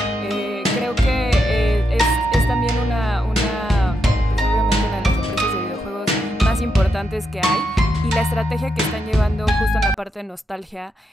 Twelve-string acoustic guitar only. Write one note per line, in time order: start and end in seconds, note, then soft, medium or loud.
0.00 0.31 G#3 medium
0.00 0.32 C4 medium
0.00 0.31 D#4 medium
0.00 0.30 A#4 medium
0.31 0.65 C4 soft
0.31 0.65 D#4 soft
0.31 0.65 A#4 medium
0.65 0.99 G#3 medium
0.65 0.99 C4 medium
0.65 0.99 D#4 medium
0.65 0.98 A#4 medium
0.99 1.34 C4 medium
0.99 1.33 D#4 medium
0.99 1.33 A#4 medium
1.32 1.66 A#2 medium
1.32 1.67 D3 medium
1.32 1.67 F3 medium
1.32 1.67 A#3 medium
1.32 1.67 D4 medium
1.32 1.67 A#4 loud
1.68 1.99 F3 soft
1.68 2.00 A#3 medium
1.68 2.00 D4 soft
1.68 2.01 A#4 medium
2.00 2.34 F3 medium
2.00 2.35 A#3 medium
2.00 2.35 D4 medium
2.00 2.34 A#4 medium
2.35 2.68 F3 soft
2.35 2.69 A#3 medium
2.35 2.69 D4 medium
2.35 2.68 A#4 medium
2.69 3.02 A#2 medium
2.69 3.03 D3 medium
2.69 3.03 F3 medium
2.69 3.02 A#3 medium
2.69 3.02 D4 medium
2.69 3.00 A#4 medium
3.02 3.35 F3 soft
3.02 3.35 A#3 soft
3.02 3.36 D4 soft
3.02 3.36 A#4 medium
3.36 3.70 F3 medium
3.36 3.70 A#3 medium
3.36 3.69 D4 medium
3.36 3.68 A#4 medium
3.69 4.04 F3 medium
3.69 4.04 A#3 medium
3.69 4.04 D4 medium
3.69 4.04 A#4 medium
4.04 4.38 G#3 medium
4.04 4.38 C4 medium
4.04 4.38 D#4 loud
4.04 4.37 A#4 medium
4.38 4.72 C4 soft
4.38 4.72 D#4 medium
4.38 4.72 A#4 medium
4.72 5.06 G#3 medium
4.72 5.06 C4 medium
4.72 5.07 D#4 medium
4.72 5.05 A#4 medium
5.07 5.40 C4 soft
5.07 5.40 D#4 medium
5.07 5.40 A#4 medium
5.41 5.74 G#3 medium
5.41 5.74 C4 medium
5.41 5.74 D#4 medium
5.41 5.72 A#4 medium
5.74 6.08 C4 soft
5.74 6.08 D#4 soft
5.74 6.08 A#4 medium
6.08 6.42 G#3 medium
6.08 6.42 C4 medium
6.08 6.42 D#4 medium
6.08 6.41 A#4 medium
6.42 6.77 C4 medium
6.42 6.76 D#4 medium
6.42 6.76 A#4 medium